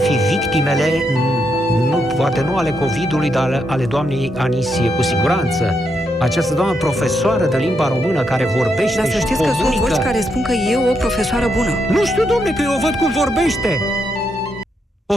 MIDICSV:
0, 0, Header, 1, 3, 480
1, 0, Start_track
1, 0, Key_signature, 1, "minor"
1, 0, Tempo, 755668
1, 17, Time_signature, 6, 3, 24, 8
1, 978, Tempo, 795756
1, 2898, Tempo, 738007
1, 5298, Tempo, 801068
1, 5778, Tempo, 718563
1, 7218, Tempo, 696056
1, 9468, End_track
2, 0, Start_track
2, 0, Title_t, "Violin"
2, 0, Program_c, 0, 40
2, 15, Note_on_c, 0, 79, 91
2, 493, Note_on_c, 0, 83, 83
2, 503, Note_off_c, 0, 79, 0
2, 736, Note_on_c, 0, 81, 86
2, 745, Note_off_c, 0, 83, 0
2, 1209, Note_on_c, 0, 78, 77
2, 1218, Note_off_c, 0, 81, 0
2, 1448, Note_on_c, 0, 79, 72
2, 1457, Note_off_c, 0, 78, 0
2, 2177, Note_off_c, 0, 79, 0
2, 2859, Note_on_c, 0, 81, 64
2, 2895, Note_on_c, 0, 79, 91
2, 2905, Note_off_c, 0, 81, 0
2, 3383, Note_off_c, 0, 79, 0
2, 3387, Note_on_c, 0, 78, 79
2, 3634, Note_on_c, 0, 76, 82
2, 3644, Note_off_c, 0, 78, 0
2, 3768, Note_on_c, 0, 72, 72
2, 3778, Note_off_c, 0, 76, 0
2, 3888, Note_on_c, 0, 74, 76
2, 3898, Note_off_c, 0, 72, 0
2, 4013, Note_on_c, 0, 72, 67
2, 4022, Note_off_c, 0, 74, 0
2, 4131, Note_on_c, 0, 71, 75
2, 4140, Note_off_c, 0, 72, 0
2, 4250, Note_on_c, 0, 74, 71
2, 4260, Note_off_c, 0, 71, 0
2, 4355, Note_off_c, 0, 74, 0
2, 4362, Note_on_c, 0, 72, 77
2, 4717, Note_on_c, 0, 76, 68
2, 4726, Note_off_c, 0, 72, 0
2, 4814, Note_on_c, 0, 74, 72
2, 4823, Note_off_c, 0, 76, 0
2, 5047, Note_on_c, 0, 76, 85
2, 5056, Note_off_c, 0, 74, 0
2, 5777, Note_on_c, 0, 81, 92
2, 5787, Note_off_c, 0, 76, 0
2, 6272, Note_on_c, 0, 79, 73
2, 6282, Note_off_c, 0, 81, 0
2, 6497, Note_on_c, 0, 78, 77
2, 6507, Note_off_c, 0, 79, 0
2, 6971, Note_off_c, 0, 78, 0
2, 6975, Note_on_c, 0, 75, 77
2, 7097, Note_on_c, 0, 78, 74
2, 7107, Note_off_c, 0, 75, 0
2, 7220, Note_on_c, 0, 76, 81
2, 7231, Note_off_c, 0, 78, 0
2, 7702, Note_on_c, 0, 78, 71
2, 7712, Note_off_c, 0, 76, 0
2, 7942, Note_on_c, 0, 79, 83
2, 7953, Note_off_c, 0, 78, 0
2, 8654, Note_on_c, 0, 83, 88
2, 8664, Note_off_c, 0, 79, 0
2, 9139, Note_on_c, 0, 81, 75
2, 9149, Note_off_c, 0, 83, 0
2, 9346, Note_on_c, 0, 84, 61
2, 9356, Note_off_c, 0, 81, 0
2, 9382, Note_on_c, 0, 83, 83
2, 9393, Note_off_c, 0, 84, 0
2, 9468, Note_off_c, 0, 83, 0
2, 9468, End_track
3, 0, Start_track
3, 0, Title_t, "Harp"
3, 0, Program_c, 1, 46
3, 0, Note_on_c, 1, 59, 55
3, 0, Note_on_c, 1, 71, 61
3, 12, Note_on_c, 1, 31, 64
3, 237, Note_on_c, 1, 64, 49
3, 240, Note_on_c, 1, 76, 50
3, 476, Note_off_c, 1, 59, 0
3, 479, Note_off_c, 1, 64, 0
3, 481, Note_off_c, 1, 76, 0
3, 483, Note_on_c, 1, 59, 49
3, 485, Note_on_c, 1, 64, 48
3, 491, Note_on_c, 1, 76, 53
3, 731, Note_on_c, 1, 33, 63
3, 749, Note_off_c, 1, 59, 0
3, 750, Note_off_c, 1, 31, 0
3, 752, Note_off_c, 1, 71, 0
3, 964, Note_off_c, 1, 64, 0
3, 965, Note_off_c, 1, 76, 0
3, 970, Note_on_c, 1, 64, 49
3, 975, Note_on_c, 1, 76, 52
3, 1205, Note_off_c, 1, 64, 0
3, 1207, Note_off_c, 1, 76, 0
3, 1209, Note_on_c, 1, 60, 48
3, 1214, Note_on_c, 1, 64, 46
3, 1214, Note_on_c, 1, 76, 51
3, 1453, Note_on_c, 1, 35, 63
3, 1474, Note_off_c, 1, 60, 0
3, 1475, Note_off_c, 1, 33, 0
3, 1690, Note_off_c, 1, 64, 0
3, 1690, Note_off_c, 1, 76, 0
3, 1695, Note_on_c, 1, 64, 45
3, 1699, Note_on_c, 1, 76, 52
3, 1930, Note_off_c, 1, 64, 0
3, 1933, Note_off_c, 1, 76, 0
3, 1933, Note_on_c, 1, 59, 43
3, 1939, Note_on_c, 1, 64, 44
3, 1941, Note_on_c, 1, 76, 47
3, 2177, Note_off_c, 1, 35, 0
3, 2184, Note_on_c, 1, 35, 58
3, 2199, Note_off_c, 1, 64, 0
3, 2200, Note_off_c, 1, 76, 0
3, 2426, Note_on_c, 1, 66, 44
3, 2428, Note_on_c, 1, 75, 48
3, 2663, Note_off_c, 1, 59, 0
3, 2665, Note_off_c, 1, 66, 0
3, 2665, Note_off_c, 1, 75, 0
3, 2668, Note_on_c, 1, 59, 45
3, 2672, Note_on_c, 1, 75, 49
3, 2674, Note_on_c, 1, 66, 47
3, 2900, Note_on_c, 1, 40, 62
3, 2918, Note_off_c, 1, 35, 0
3, 2921, Note_off_c, 1, 66, 0
3, 2921, Note_off_c, 1, 75, 0
3, 3133, Note_off_c, 1, 59, 0
3, 3139, Note_on_c, 1, 59, 44
3, 3146, Note_on_c, 1, 67, 46
3, 3148, Note_on_c, 1, 76, 50
3, 3867, Note_off_c, 1, 59, 0
3, 3871, Note_off_c, 1, 67, 0
3, 3874, Note_off_c, 1, 76, 0
3, 3875, Note_on_c, 1, 59, 45
3, 3879, Note_on_c, 1, 67, 45
3, 3882, Note_on_c, 1, 76, 49
3, 4348, Note_on_c, 1, 33, 61
3, 4362, Note_off_c, 1, 40, 0
3, 4363, Note_off_c, 1, 59, 0
3, 4365, Note_off_c, 1, 67, 0
3, 4583, Note_off_c, 1, 76, 0
3, 4586, Note_on_c, 1, 60, 45
3, 4589, Note_on_c, 1, 69, 43
3, 4591, Note_on_c, 1, 76, 49
3, 5283, Note_off_c, 1, 60, 0
3, 5284, Note_off_c, 1, 69, 0
3, 5289, Note_off_c, 1, 76, 0
3, 5290, Note_on_c, 1, 60, 46
3, 5293, Note_on_c, 1, 69, 44
3, 5297, Note_on_c, 1, 76, 50
3, 5778, Note_on_c, 1, 35, 62
3, 5794, Note_off_c, 1, 60, 0
3, 5794, Note_off_c, 1, 69, 0
3, 5797, Note_off_c, 1, 76, 0
3, 5799, Note_off_c, 1, 33, 0
3, 6027, Note_on_c, 1, 59, 41
3, 6030, Note_on_c, 1, 66, 41
3, 6033, Note_on_c, 1, 75, 45
3, 6735, Note_off_c, 1, 59, 0
3, 6737, Note_off_c, 1, 66, 0
3, 6738, Note_off_c, 1, 75, 0
3, 6742, Note_on_c, 1, 59, 44
3, 6746, Note_on_c, 1, 66, 43
3, 6746, Note_on_c, 1, 75, 47
3, 7223, Note_on_c, 1, 36, 59
3, 7236, Note_off_c, 1, 35, 0
3, 7237, Note_off_c, 1, 59, 0
3, 7238, Note_off_c, 1, 66, 0
3, 7239, Note_off_c, 1, 75, 0
3, 7465, Note_on_c, 1, 55, 44
3, 7470, Note_on_c, 1, 64, 42
3, 7473, Note_on_c, 1, 76, 47
3, 8173, Note_off_c, 1, 55, 0
3, 8174, Note_off_c, 1, 76, 0
3, 8175, Note_off_c, 1, 64, 0
3, 8179, Note_on_c, 1, 55, 44
3, 8184, Note_on_c, 1, 64, 45
3, 8185, Note_on_c, 1, 76, 46
3, 8655, Note_on_c, 1, 35, 59
3, 8678, Note_off_c, 1, 64, 0
3, 8678, Note_off_c, 1, 76, 0
3, 8680, Note_off_c, 1, 36, 0
3, 8886, Note_off_c, 1, 55, 0
3, 8892, Note_on_c, 1, 55, 42
3, 8897, Note_on_c, 1, 74, 48
3, 8898, Note_on_c, 1, 67, 43
3, 9468, Note_off_c, 1, 35, 0
3, 9468, Note_off_c, 1, 55, 0
3, 9468, Note_off_c, 1, 67, 0
3, 9468, Note_off_c, 1, 74, 0
3, 9468, End_track
0, 0, End_of_file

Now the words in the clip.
fi victimele, nu, poate nu ale COVID-ului, dar ale doamnei Anisie, cu siguranță. Această doamnă profesoară de limba română care vorbește Dar să știți și că sunt voci care spun că e o profesoară bună. Nu știu, domne, că eu o văd cum vorbește. O